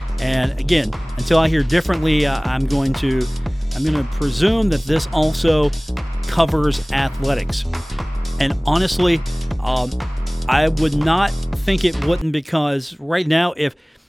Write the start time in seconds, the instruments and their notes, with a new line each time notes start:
0.08 analog synth bass E1, closed hi-hat
0.18 closed hi-hat, open hi-hat
0.34 closed hi-hat
0.44 analog synth bass E1, kick, closed hi-hat
0.59 closed hi-hat
0.69 closed hi-hat, open hi-hat
0.84 analog synth bass E1, closed hi-hat
0.93 kick, snare, clap, closed hi-hat
1.09 closed hi-hat
1.19 analog synth bass E1, closed hi-hat, open hi-hat
1.34 closed hi-hat
1.44 kick, closed hi-hat
1.59 analog synth bass E1, snare, closed hi-hat
1.70 closed hi-hat, open hi-hat
1.85 analog synth bass B1, closed hi-hat
1.94 kick, snare, clap, closed hi-hat
2.10 analog synth bass E1, closed hi-hat
2.20 closed hi-hat, open hi-hat
2.35 closed hi-hat
2.45 analog synth bass E1, kick, closed hi-hat
2.60 closed hi-hat
2.70 snare, closed hi-hat, open hi-hat
2.86 analog synth bass E1, closed hi-hat
2.95 kick, snare, clap, closed hi-hat
3.11 closed hi-hat
3.21 analog synth bass E1, closed hi-hat, open hi-hat
3.36 closed hi-hat
3.46 kick, open hi-hat
3.61 analog synth bass E1, closed hi-hat
3.71 closed hi-hat, open hi-hat
3.86 analog synth bass B1, snare, closed hi-hat
3.96 kick, snare, clap, closed hi-hat
4.12 analog synth bass E1, closed hi-hat
4.22 closed hi-hat, open hi-hat
4.37 closed hi-hat
4.47 analog synth bass E1, kick, closed hi-hat
4.62 closed hi-hat
4.72 closed hi-hat, open hi-hat
4.87 analog synth bass E1, closed hi-hat
4.97 kick, snare, clap, closed hi-hat
5.13 closed hi-hat
5.22 analog synth bass E1, closed hi-hat, open hi-hat
5.38 closed hi-hat
5.48 kick, closed hi-hat
5.63 analog synth bass E1, snare, closed hi-hat
5.73 closed hi-hat, open hi-hat
5.88 analog synth bass B1, closed hi-hat
5.98 kick, snare, clap, closed hi-hat
6.13 analog synth bass E1, closed hi-hat
6.23 closed hi-hat, open hi-hat
6.39 closed hi-hat
6.48 analog synth bass E1, kick, closed hi-hat
6.64 closed hi-hat
6.73 snare, closed hi-hat, open hi-hat
6.89 analog synth bass E1, closed hi-hat
6.98 kick, snare, clap, closed hi-hat
7.14 closed hi-hat
7.24 analog synth bass E1, closed hi-hat, open hi-hat
7.39 closed hi-hat
7.49 kick, open hi-hat
7.65 analog synth bass E2, closed hi-hat
7.74 clap, closed hi-hat, open hi-hat
7.90 analog synth bass D1, snare, closed hi-hat
7.99 kick, snare, clap, closed hi-hat
8.15 analog synth bass E1, closed hi-hat
8.25 closed hi-hat, open hi-hat
8.40 closed hi-hat
8.50 analog synth bass E1, kick, closed hi-hat
8.65 closed hi-hat
8.75 closed hi-hat, open hi-hat
8.91 analog synth bass E1, closed hi-hat
9.00 kick, snare, clap, closed hi-hat
9.16 closed hi-hat
9.26 analog synth bass E1, closed hi-hat, open hi-hat
9.41 closed hi-hat
9.50 kick, closed hi-hat
9.66 analog synth bass E1, snare, closed hi-hat
9.76 closed hi-hat, open hi-hat
9.91 analog synth bass B1, closed hi-hat
10.01 kick, snare, clap, closed hi-hat
10.17 analog synth bass E1, closed hi-hat
10.26 closed hi-hat, open hi-hat
10.42 closed hi-hat
10.51 analog synth bass E1, kick, closed hi-hat
10.67 closed hi-hat
10.77 snare, closed hi-hat, open hi-hat
10.92 analog synth bass E1, closed hi-hat
11.02 kick, snare, clap, closed hi-hat
11.17 closed hi-hat
11.27 analog synth bass E1, closed hi-hat, open hi-hat
11.43 closed hi-hat
11.53 kick, open hi-hat
11.68 analog synth bass E1, closed hi-hat
11.78 closed hi-hat, open hi-hat
11.93 analog synth bass B1, snare, closed hi-hat
12.03 kick, snare, clap, closed hi-hat
12.18 analog synth bass E1, closed hi-hat